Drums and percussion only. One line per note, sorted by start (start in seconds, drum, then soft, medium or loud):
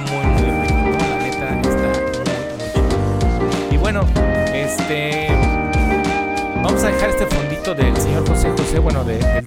0.06 snare soft
0.06 closed hi-hat medium
0.24 kick medium
0.37 kick medium
0.37 closed hi-hat loud
0.68 kick loud
0.68 closed hi-hat medium
0.99 snare loud
0.99 closed hi-hat medium
1.32 closed hi-hat medium
1.64 closed hi-hat loud
1.94 closed hi-hat medium
2.14 closed hi-hat medium
2.26 snare loud
2.26 closed hi-hat medium
2.60 open hi-hat soft
2.76 kick medium
2.90 snare soft
2.90 closed hi-hat loud
3.21 kick medium
3.21 closed hi-hat medium
3.52 snare loud
3.52 closed hi-hat medium
3.71 kick loud
3.85 closed hi-hat medium
4.02 kick medium
4.16 kick loud
4.16 closed hi-hat loud
4.47 closed hi-hat medium
4.78 snare loud
4.78 closed hi-hat medium
5.11 snare soft
5.11 closed hi-hat medium
5.29 kick medium
5.42 kick medium
5.42 closed hi-hat medium
5.73 kick medium
5.73 closed hi-hat medium
6.04 snare loud
6.04 closed hi-hat medium
6.37 closed hi-hat medium
6.69 closed hi-hat loud
6.99 closed hi-hat medium
7.31 snare loud
7.31 closed hi-hat medium
7.65 closed hi-hat medium
7.81 kick medium
7.95 snare soft
7.95 closed hi-hat loud
8.26 kick medium
8.26 closed hi-hat medium
8.57 snare loud
8.57 closed hi-hat medium
8.76 kick loud
8.90 closed hi-hat medium
9.21 kick loud
9.21 closed hi-hat loud